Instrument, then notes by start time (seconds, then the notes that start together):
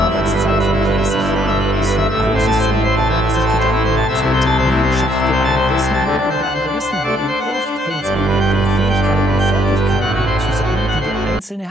pipe organ
0.09 G1 G2 E5
0.21 E4
0.34 B4
0.47 E5
0.60 B4
0.72 E4
0.84 B4
0.97 E5
1.09 G1 G2 B4
1.23 E4
1.35 B4
1.47 E5
1.59 B4
1.72 E4
1.85 B4
1.97 E5
2.09 A1 A2 E5
2.22 E4
2.34 C5
2.46 A5
2.59 C5
2.71 E4
2.83 C5
2.96 A5
3.09 E3 E5
3.21 E4
3.33 C5
3.46 A5
3.59 C5
3.72 E4
3.84 C5
3.96 A5
4.08 C2 C3 E5
4.21 E4
4.33 C5
4.46 A5
4.58 C5
4.70 E4
4.82 C5
4.95 A5
5.07 C2 C3 E5
5.19 E4
5.32 C5
5.44 A5
5.56 C5
5.68 E4
5.80 C5
5.93 A5
6.05 D2 D3 D5
6.18 D4
6.29 C5
6.42 F#5
6.54 C5
6.67 D4
6.79 C5
6.91 F#5
7.03 A3 D5
7.15 D4
7.27 C5
7.40 F#5
7.52 C5
7.64 D4
7.77 C5
7.89 F#5
8.02 G1 G2 D5
8.14 D4
8.27 B4
8.40 G5
8.53 B4
8.65 D4
8.77 B4
8.89 G5
9.02 D3 D5
9.14 D4
9.27 B4
9.39 G5
9.52 B4
9.63 D4
9.76 B4
9.88 G5
10.01 A1 A2 F#5
10.14 F#4
10.26 C5
10.39 F#5
10.51 C5
10.63 F#4
10.75 C5
10.88 F#5
11.01 A1 A2 C5
11.13 F#4
11.25 C5